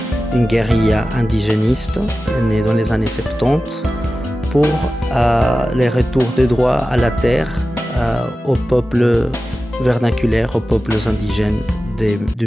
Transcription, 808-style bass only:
0.12 F1
0.71 E1
0.91 E1
1.30 B1
1.69 E1
1.89 E1
2.08 B1
2.28 A1
2.67 A2
2.87 A1
3.26 A1
3.85 G1
4.04 G1
4.24 G2
4.34 G1
4.43 B1
4.83 G1
5.02 G1
5.22 G1
5.41 F1
6.00 F1
6.40 F1
6.98 E1
7.18 E1
7.57 B1
7.96 E1
8.55 A1
8.94 A2
9.14 A1
9.53 A1
10.12 G1
10.32 G1
10.51 G2
10.61 G1
10.71 B1
11.10 G1
11.30 G1
11.49 G1
11.69 F1
12.28 F1

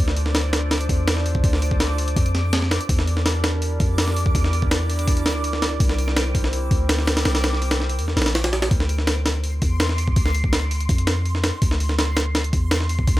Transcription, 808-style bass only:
0.00 D2
0.89 E2
1.44 D2
2.16 F2
2.89 E2
3.80 F2
4.35 E2
5.25 D2
5.80 C2
6.71 D2
7.25 C2
7.98 E2
8.17 A#1
8.71 D2
9.62 E2
10.16 D2
10.89 F2
11.62 D2
12.53 E2
13.07 D2

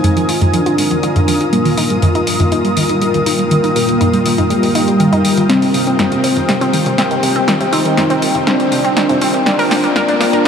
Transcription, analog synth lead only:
Already playing: D#4
0.54 D4
1.53 A#3
3.76 A#3
4.50 G3
5.49 C4
7.73 D#4
8.47 D4
9.46 D4

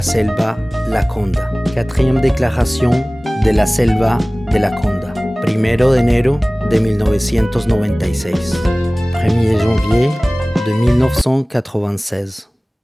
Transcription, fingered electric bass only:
Already playing: F1
0.57 A1
0.71 A1
1.02 A#1
1.98 G#1
2.30 D#2
2.93 C#2
3.42 G1
3.56 G#1
4.52 F#1
5.65 F1
5.79 G1
6.10 G#1
7.06 A#1
7.39 G#1
7.70 muted fingered electric bass stroke
7.89 D#2
8.03 C#2
8.35 E1
8.66 F1
10.24 F1
10.88 D2

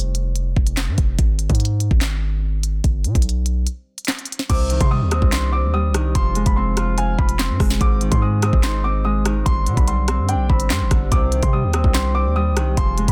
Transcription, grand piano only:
4.50 D6
4.81 C6
4.91 D#6
5.12 D#6
5.32 C6
5.52 D6
5.74 D#6
6.15 C6
6.46 B5
6.56 C6
6.77 C6
6.98 G#5
7.18 B5
7.39 C6
7.81 D6
8.11 C6
8.22 D#6
8.43 D#6
8.63 C6
8.84 D6
9.05 D#6
9.46 C6
9.77 B5
9.88 C6
10.08 C6
10.29 G5
10.50 B5
10.70 C6
11.12 D6
11.43 C6
11.53 D#6
11.74 D#6
11.94 C6
12.15 D6
12.36 D#6
12.78 C6

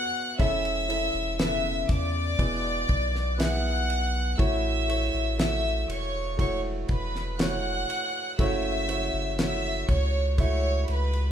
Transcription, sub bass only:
0.40 E1
1.14 E1
1.89 E2
2.39 E1
2.89 B1
4.39 A1
5.14 A1
5.89 E1
6.89 E1
8.39 F#1
9.13 F#1
9.89 C#2
10.89 C#2

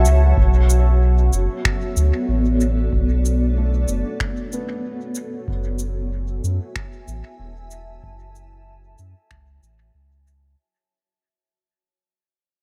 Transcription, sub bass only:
0.05 C#2
0.37 B1
1.33 F#1
1.97 D2
2.29 A1
2.93 B1
3.88 F#1
5.48 F#1
6.44 F#2
7.08 A1
7.39 E1
8.03 F#1
8.99 F#2
9.31 C#2
9.62 A1
9.94 C#2

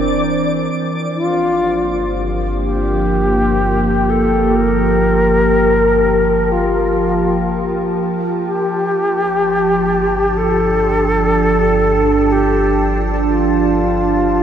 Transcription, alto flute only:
1.17 F4
2.64 G4
4.10 A4
4.56 A#4
6.52 F4
8.45 G4
10.38 A4
12.32 G4
13.28 F4

